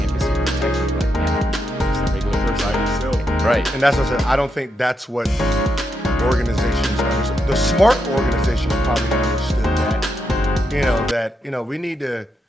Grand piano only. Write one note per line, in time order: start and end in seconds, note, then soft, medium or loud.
0.21 0.41 F3 medium
0.21 0.41 C#4 medium
0.21 0.41 D#4 medium
0.21 0.41 G#4 loud
0.61 0.81 F3 medium
0.61 0.81 C#4 medium
0.61 0.81 D#4 medium
0.61 0.81 G#4 loud
1.00 1.08 D#4 medium
1.00 1.08 A#4 medium
1.14 1.47 G#3 medium
1.14 1.47 C4 medium
1.14 1.48 D#4 medium
1.14 1.48 A#4 loud
1.80 2.07 G#3 medium
1.80 2.07 C4 medium
1.80 2.07 D#4 medium
1.80 2.07 A#4 loud
2.33 2.54 G#3 medium
2.33 2.54 C4 medium
2.33 2.54 D#4 medium
2.33 2.54 A#4 loud
2.74 2.93 G#3 medium
2.74 2.94 C4 medium
2.74 2.94 D#4 medium
2.74 2.94 A#4 loud
3.13 3.20 D#4 medium
3.13 3.20 A#4 medium
3.27 3.60 G#3 medium
3.27 3.60 C4 medium
3.27 3.60 D#4 medium
3.27 3.60 A#4 medium
3.92 4.19 G#3 medium
3.92 4.19 C4 medium
3.92 4.19 D#4 medium
3.92 4.19 A#4 medium
5.25 5.32 F4 medium
5.25 5.33 C#5 medium
5.39 5.72 G#3 medium
5.39 5.72 C#4 medium
5.39 5.72 D#4 medium
5.39 5.72 F4 medium
5.39 5.72 C#5 loud
6.05 6.32 G#3 medium
6.05 6.32 C#4 medium
6.05 6.32 D#4 medium
6.05 6.32 F4 medium
6.05 6.32 C#5 loud
6.58 6.78 G#3 medium
6.58 6.78 C#4 medium
6.58 6.79 D#4 medium
6.58 6.79 F4 medium
6.58 6.79 C#5 medium
6.99 7.18 G#3 medium
6.99 7.18 C#4 medium
6.99 7.18 D#4 medium
6.99 7.18 F4 medium
6.99 7.18 A#4 medium
7.37 7.45 F4 medium
7.37 7.45 C#5 medium
7.52 7.85 G#3 medium
7.52 7.85 C#4 medium
7.52 7.85 D#4 medium
7.52 7.85 F4 medium
7.52 7.85 D#5 loud
8.17 8.44 G#3 medium
8.17 8.44 C#4 medium
8.17 8.44 D#4 medium
8.17 8.44 F4 medium
8.17 8.44 C#5 loud
8.70 8.91 G#3 medium
8.70 8.91 C#4 medium
8.70 8.91 D#4 medium
8.70 8.91 F4 medium
8.70 8.91 C#5 loud
9.11 9.31 G#3 medium
9.11 9.31 C#4 medium
9.11 9.31 D#4 medium
9.11 9.31 F4 medium
9.11 9.31 C#5 loud
9.50 9.57 F#4 medium
9.50 9.57 C5 medium
9.64 9.97 G#3 medium
9.64 9.97 C4 medium
9.64 9.97 D#4 medium
9.64 9.97 F#4 medium
9.64 9.97 C5 loud
10.30 10.56 G#3 medium
10.30 10.56 C4 medium
10.30 10.56 D#4 medium
10.30 10.57 F#4 medium
10.30 10.57 C5 loud
10.83 11.03 G#3 medium
10.83 11.03 C4 medium
10.83 11.03 D#4 medium
10.83 11.03 F#4 medium
10.83 11.03 C5 loud